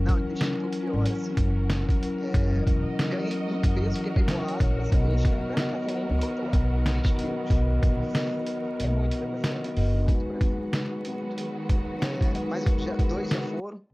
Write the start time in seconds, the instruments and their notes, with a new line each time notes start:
Already playing: string section E3 F#3 C#4 F#4 A#4, vibraphone F#3 C#4 E4 A#4
0.09 kick, closed hi-hat
0.39 vibraphone F#3 C#4 E4, snare, closed hi-hat
0.43 vibraphone A#4
0.73 closed hi-hat
0.93 upright bass G#1
1.06 closed hi-hat
1.37 upright bass F#1, kick, closed hi-hat
1.70 snare, closed hi-hat
1.89 kick, closed hi-hat
2.00 vibraphone F#3 C#4 E4, closed hi-hat
2.04 vibraphone A#4
2.32 upright bass F#1, vibraphone F#3 C#4 E4, string section D#5, kick, closed hi-hat
2.36 vibraphone A#4
2.67 upright bass E1, kick, closed hi-hat
2.97 vibraphone F#3 C#4 E4, snare, closed hi-hat
3.01 vibraphone A#4
3.31 closed hi-hat
3.63 upright bass F#1, kick, closed hi-hat
3.95 closed hi-hat
4.16 kick
4.27 vibraphone A#4, snare, closed hi-hat
4.48 vibraphone C#5, closed hi-hat
4.60 upright bass A#1, kick, closed hi-hat
4.79 vibraphone A#4
4.89 upright bass B1, string section D#3 B3, vibraphone B3 F#4 A#4, kick, closed hi-hat
4.94 vibraphone D#5
5.25 kick, closed hi-hat
5.54 vibraphone B3 F#4 A#4, snare, closed hi-hat
5.58 vibraphone D#5
5.89 closed hi-hat
6.09 upright bass C#2
6.21 closed hi-hat
6.53 upright bass B1, kick, closed hi-hat
6.86 snare, closed hi-hat
7.05 kick, closed hi-hat
7.16 vibraphone B3 F#4 A#4, closed hi-hat
7.20 vibraphone D#5
7.48 upright bass B1, vibraphone B3 F#4 A#4, kick, closed hi-hat
7.53 vibraphone D#5
7.83 upright bass A#1, kick, closed hi-hat
8.13 vibraphone B3 F#4 A#4, snare, closed hi-hat
8.17 vibraphone D#5
8.46 closed hi-hat
8.80 upright bass B1, closed hi-hat
9.11 closed hi-hat
9.44 snare, closed hi-hat
9.64 closed hi-hat
9.74 upright bass F#1, vibraphone B3 F#4 A#4, open hi-hat
9.78 vibraphone D#5
10.06 string section D#3 F#3 G#3 B3 F#4, vibraphone G#3 D#4 F#4, kick, closed hi-hat
10.11 vibraphone B4
10.41 kick, closed hi-hat
10.73 snare, closed hi-hat
11.05 closed hi-hat
11.38 closed hi-hat
11.69 kick, closed hi-hat
12.02 snare, closed hi-hat
12.21 kick, closed hi-hat
12.32 vibraphone G#3 D#4 F#4, closed hi-hat
12.36 vibraphone B4
12.64 vibraphone G#3 D#4 F#4, kick, closed hi-hat
12.68 vibraphone A#4
12.99 kick, closed hi-hat
13.31 snare, closed hi-hat